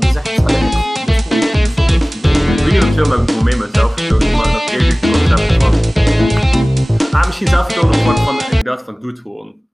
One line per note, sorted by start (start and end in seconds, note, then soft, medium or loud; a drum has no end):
0.02 0.08 C4 medium
0.02 kick loud
0.02 ride medium
0.26 0.35 A3 medium
0.26 ride medium
0.38 0.67 A1 loud
0.38 kick medium
0.49 0.61 C4 medium
0.49 snare loud
0.49 ride medium
0.61 0.68 A3 medium
0.61 0.68 C4 medium
0.61 0.68 E4 medium
0.61 0.95 G#4 loud
0.61 snare soft
0.72 0.81 A1 medium
0.72 ride medium
0.96 1.01 C4 medium
0.96 ride medium
1.08 1.16 A3 medium
1.08 kick medium
1.19 ride medium
1.31 1.38 A3 medium
1.31 1.53 A3 medium
1.31 1.38 C4 medium
1.31 1.38 E4 medium
1.31 snare medium
1.42 snare loud
1.42 ride medium
1.54 1.62 G#3 medium
1.54 kick medium
1.65 ride medium
1.78 1.86 E4 medium
1.78 kick medium
1.89 1.94 E3 medium
1.89 kick loud
1.89 ride medium
2.01 snare medium
2.12 ride medium
2.24 2.53 E1 loud
2.24 2.70 D3 medium
2.24 kick medium
2.35 snare loud
2.35 ride medium
2.48 2.55 G#3 medium
2.48 2.55 B3 medium
2.48 2.55 E4 medium
2.58 2.67 E1 medium
2.58 ride medium
2.71 2.80 G#3 medium
2.71 kick medium
2.81 3.11 G#1 medium
2.81 2.87 G#3 medium
2.81 2.90 G#3 medium
2.81 2.90 B3 medium
2.81 2.90 E4 loud
2.81 ride medium
3.05 ride medium
3.17 3.25 E1 loud
3.28 snare loud
3.28 ride medium
3.41 kick medium
3.52 ride medium
3.74 3.80 G#3 medium
3.74 kick loud
3.74 ride medium
3.98 4.07 E3 medium
3.98 ride medium
4.10 4.39 E1 loud
4.10 kick medium
4.21 4.33 G#3 medium
4.21 snare loud
4.21 ride medium
4.33 4.67 D4 loud
4.33 snare soft
4.44 4.53 E1 medium
4.44 ride medium
4.68 4.73 G#3 medium
4.68 ride medium
4.80 4.88 E3 medium
4.80 kick medium
4.91 ride medium
5.03 5.12 E2 soft
5.03 5.11 G#3 medium
5.03 5.10 G#3 medium
5.03 5.10 B3 medium
5.03 5.10 E4 medium
5.03 snare medium
5.14 5.31 E2 medium
5.14 5.26 D3 medium
5.14 snare loud
5.14 ride medium
5.26 5.31 E3 medium
5.26 kick medium
5.37 5.46 G#1 medium
5.37 5.47 G#3 medium
5.37 ride medium
5.50 5.90 A1 medium
5.50 5.55 E3 loud
5.50 kick medium
5.60 5.66 A3 medium
5.60 kick loud
5.60 ride medium
5.73 snare medium
5.84 ride medium
5.96 6.25 A1 loud
5.96 6.42 G#3 medium
5.96 kick medium
6.07 snare loud
6.07 ride medium
6.20 6.27 A3 medium
6.20 6.27 C4 medium
6.20 6.27 E4 medium
6.30 6.39 A1 medium
6.30 ride medium
6.43 6.52 C4 medium
6.43 kick medium
6.53 6.83 C2 medium
6.53 6.62 A3 medium
6.53 6.59 C4 medium
6.53 6.62 C4 medium
6.53 6.62 E4 loud
6.53 ride medium
6.77 ride medium
6.89 6.97 A1 loud
7.00 snare loud
7.00 ride medium
7.13 kick medium
7.23 ride medium
7.47 7.52 C4 medium
7.47 kick loud
7.47 ride medium
7.70 7.79 A3 medium
7.70 ride medium
7.82 8.11 A1 loud
7.82 kick medium
7.93 8.05 C4 medium
7.93 snare loud
7.93 ride medium
8.05 8.13 A3 medium
8.05 8.13 C4 medium
8.05 8.13 E4 medium
8.05 8.39 G#4 loud
8.05 snare soft
8.16 8.25 A1 medium
8.16 ride medium
8.40 8.45 C4 medium
8.40 ride medium
8.52 8.60 A3 medium
8.52 kick medium